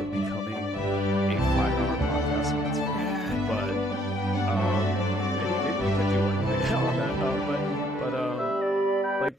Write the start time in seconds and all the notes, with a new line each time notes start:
0.13 G2 D5
0.20 E5
0.26 D5
0.55 A3 D4 F#4 C5
0.75 G1 G2 G3 D4 G4 B4 E5
0.96 D5
1.37 C2 C3 E3 E4 G4 C5 A5
1.59 G5
1.69 B4
2.00 D2 D3 A3 D4 A4 F#5
2.65 G5
2.76 A5
2.86 B5
2.97 A5
3.07 G5
3.18 F#5
3.28 G1 G2 B3 D4 B4 E5
3.51 G3 B3 D4 D5
3.72 B3 D4 B4
3.93 G3 B3 D4 D5 G5
4.14 B3 D4 B4
4.35 G3 B3 D4 D5 F#5
4.55 F#3 D4 A4 C5 E5
4.78 A3 C4 F#4 D5
4.97 F#3 D4 A4 C5 D5
5.18 A3 C4 F#4 D5
5.40 F#3 D4 A4 C5
5.60 A3 C4 F#4 D5
5.80 G1 G2 G3 D4 G4 B4 E5
6.01 D5
6.43 C2 C3 E3 E4 A4 C5 A5
6.87 E5
7.08 D2 D3 G3 D4 G4 B4 D5
7.74 A3 D4 A4
7.96 B4
8.17 C5
8.39 G3 B3 G4 E5 B5
8.61 D5
9.03 G5